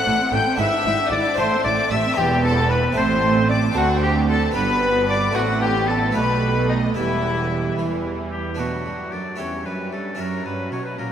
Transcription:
Already playing: harpsichord C4 E4 A4, violin section F#5 F#6, oboe F#5
0.05 double bass section A1, cello section A2, harpsichord A2, viola section A3
0.20 viola section C4
0.31 double bass section A1, cello section A2, harpsichord A2, viola section A3, violin section G5 G6, oboe G5
0.47 viola section C4
0.55 double bass section G#1, cello section G#2, harpsichord D4 E4 B4, oboe E5, violin section E6
0.59 harpsichord G#2, viola section E4, violin section E5
0.73 viola section D4
0.85 double bass section G#1, cello section G#2, harpsichord G#2, viola section E4
0.99 viola section D4
1.11 double bass section G#1, cello section G#2, harpsichord G#2, viola section E4, violin section D5 D6, oboe D5
1.26 viola section D4
1.34 cello section A2, harpsichord C4 E4 A4, violin section C6
1.38 double bass section A1, harpsichord A2, viola section A3, oboe C5, violin section C5
1.53 viola section C4
1.64 double bass section A1, cello section A2, harpsichord A2, viola section A3, oboe D5, violin section D5 D6
1.80 viola section C4
1.90 double bass section A1, cello section A2, harpsichord A2, viola section A3, oboe E5, violin section E5 E6
2.06 viola section C4
2.13 cello section E2, harpsichord B3 E4 G4, violin section G5
2.17 double bass section E1, harpsichord E2, viola section B3, violin section G4, oboe G4
2.43 oboe A4, violin section A4 A5
2.70 violin section B4 B5, oboe B4
2.92 cello section A2, harpsichord C4 E4 A4, violin section C6
2.97 double bass section A1, harpsichord A2, viola section C4, violin section C5, oboe C5
3.48 violin section D5 D6, oboe D5
3.71 harpsichord C4 D4 A4, violin section F#4 F#5
3.76 double bass section D2, cello section D2, harpsichord D2, viola section C4, oboe F#4
4.01 violin section G4 G5, oboe G4
4.28 violin section A4 A5, oboe A4
4.51 harpsichord B3 D4 G4, violin section B4 B5
4.55 double bass section G1, cello section G2, harpsichord G2, viola section B3, oboe B4
5.08 violin section D5 D6, oboe D5
5.31 harpsichord A3 C4 F#4, violin section F#4
5.35 double bass section A1, cello section A2, harpsichord A2, viola section C4, oboe F#4, violin section F#5
5.61 violin section G4 G5, oboe G4
5.75 viola section B3
5.88 oboe A4, violin section A4 A5
6.11 harpsichord A3 B3 D#4, viola section A3, oboe B4
6.16 double bass section B1, harpsichord B2, cello section B2, violin section B4 B5
6.69 violin section D#4 D#5, oboe D#4
6.94 double bass section E1, cello section E2, harpsichord E2 B3 E4, viola section G3, oboe E4, violin section E4 E5
7.77 double bass section E2, cello section E3, harpsichord E3
8.31 oboe G4
8.55 harpsichord B3 D4 F#4, violin section F#5
8.59 harpsichord B2, cello section B2, viola section F#3, violin section D4, oboe F#4
8.85 cello section G2, harpsichord G2
9.12 harpsichord F#2, cello section F#2, oboe D5
9.36 cello section E2, harpsichord C#4 E4 G4, violin section C#4 E5, oboe C#5
9.40 harpsichord E2, viola section G3
9.65 cello section F#2, harpsichord F#2, oboe B4
9.92 cello section G2, harpsichord G2, oboe A4
10.15 cello section F#2, viola section F#3, harpsichord C#4 E4 F#4, violin section C#4 A#5
10.19 harpsichord F#2, oboe A#4
10.45 cello section G2, harpsichord G2, oboe B4
10.71 cello section B2, harpsichord B2, oboe C#5
10.86 oboe B4
10.97 cello section A#2, harpsichord A#2, viola section F#3, oboe A#4

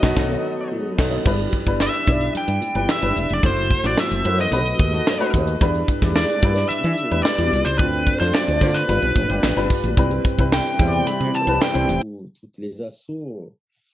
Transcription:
Already playing: analog synth pad D#3 F#3 A3 B3 F#4, grand piano F#3 B3 D#4 A4, lead electric guitar D#5
0.02 fretless electric bass B1, grand piano F#3 B3 D#4 A4, kick, snare
0.16 fretless electric bass B1, grand piano F#3 B3 D#4 A4, kick, snare
0.98 fretless electric bass B1, grand piano F#3 B3 D#4 A4, kick, snare, crash
1.25 fretless electric bass G1, grand piano G3 D4 E4 B4, kick, crash
1.39 closed hi-hat
1.52 kick, closed hi-hat
1.66 fretless electric bass G1, grand piano G3 D4 E4 B4, kick, closed hi-hat
1.80 lead electric guitar E5, snare
1.94 closed hi-hat
2.06 fretless electric bass B1, grand piano G3 D4 E4 D5, kick, closed hi-hat
2.21 closed hi-hat
2.35 lead electric guitar G5, muted fretless electric bass stroke, closed hi-hat
2.48 fretless electric bass G2, closed hi-hat
2.62 closed hi-hat
2.75 fretless electric bass G1, grand piano G3 D4 E4 B4, closed hi-hat
2.89 lead electric guitar E5, snare
3.02 fretless electric bass G1, grand piano G3 D4 E4 B4, closed hi-hat
3.16 fretless electric bass E1, closed hi-hat
3.29 fretless electric bass F1, closed hi-hat
3.34 lead electric guitar D5
3.43 fretless electric bass F#1, grand piano A3 E4 F#4 C5, lead electric guitar C5, kick, closed hi-hat
3.57 closed hi-hat
3.70 kick, closed hi-hat
3.83 fretless electric bass A1, grand piano A3 E4 F#4 C5, lead electric guitar D5, snare, closed hi-hat
3.98 lead electric guitar E5, snare
4.11 fretless electric bass F#1, closed hi-hat
4.24 fretless electric bass F#2, grand piano A3 E4 F#4 C5, closed hi-hat
4.38 lead electric guitar D#5, snare, closed hi-hat
4.52 fretless electric bass B1, grand piano A3 D#4 F#4 B4, closed hi-hat
4.66 closed hi-hat
4.79 fretless electric bass D#2, kick, closed hi-hat
4.93 grand piano A3 D#4 F#4 A4, closed hi-hat
5.07 snare
5.19 grand piano A3 D#4 F#4 B4, closed hi-hat
5.34 fretless electric bass D#2, kick, closed hi-hat
5.47 closed hi-hat
5.61 fretless electric bass E2, grand piano G3 D4 E4 B4, kick, closed hi-hat
5.74 closed hi-hat
5.88 kick, closed hi-hat
6.02 fretless electric bass E2, grand piano G3 D4 E4 D5, kick, snare, closed hi-hat
6.16 lead electric guitar D5, snare
6.30 closed hi-hat
6.42 fretless electric bass G2, grand piano G3 D4 E4 B4, kick, closed hi-hat
6.56 snare, closed hi-hat
6.69 lead electric guitar E5, muted fretless electric bass stroke, closed hi-hat
6.84 fretless electric bass E3, closed hi-hat
6.97 closed hi-hat
7.10 fretless electric bass E2, grand piano G3 D4 E4 B4, closed hi-hat
7.23 lead electric guitar D5, snare
7.38 fretless electric bass E2, grand piano G3 D4 E4 D5, closed hi-hat
7.52 fretless electric bass C2, closed hi-hat
7.65 fretless electric bass C#2, lead electric guitar C5, closed hi-hat
7.78 fretless electric bass D2, grand piano A3 C4 D4 F4, lead electric guitar B4, kick, closed hi-hat
7.93 closed hi-hat
8.07 kick, closed hi-hat
8.20 fretless electric bass F2, grand piano A3 D4 F4 C5, lead electric guitar C5, snare, closed hi-hat
8.34 lead electric guitar D5, snare
8.48 fretless electric bass D2, closed hi-hat
8.61 fretless electric bass D3, grand piano A3 D4 F4 C5, kick, open hi-hat
8.74 lead electric guitar B4, snare, closed hi-hat
8.88 fretless electric bass G1, grand piano G3 D4 F4 B4, closed hi-hat
9.02 fretless electric bass B1, closed hi-hat
9.16 fretless electric bass A1, kick, closed hi-hat
9.29 fretless electric bass G1, grand piano G3 D4 F4 G4, closed hi-hat
9.43 fretless electric bass A1, snare
9.56 fretless electric bass G1, grand piano G3 D4 F4 B4, snare, closed hi-hat
9.70 kick, open hi-hat
9.84 fretless electric bass A1, closed hi-hat
9.97 fretless electric bass C2, analog synth pad C3 E3 G3 C4 E4, grand piano G3 C4 E4 B4, kick, closed hi-hat
10.11 closed hi-hat
10.25 kick, closed hi-hat
10.39 fretless electric bass C2, grand piano G3 C4 E4 B4, kick, closed hi-hat
10.52 lead electric guitar G5, snare
10.67 closed hi-hat
10.79 fretless electric bass E2, grand piano G3 C4 E4 C5, kick, closed hi-hat
10.87 grand piano D5
10.92 closed hi-hat
11.07 lead electric guitar B5, muted fretless electric bass stroke, closed hi-hat
11.20 fretless electric bass C3, closed hi-hat
11.34 lead electric guitar A5, closed hi-hat
11.47 fretless electric bass C2, grand piano G3 C4 E4 B4, closed hi-hat
11.62 lead electric guitar G5, snare
11.73 fretless electric bass C2, grand piano G3 C4 E4 C5, closed hi-hat
11.89 fretless electric bass E1, closed hi-hat

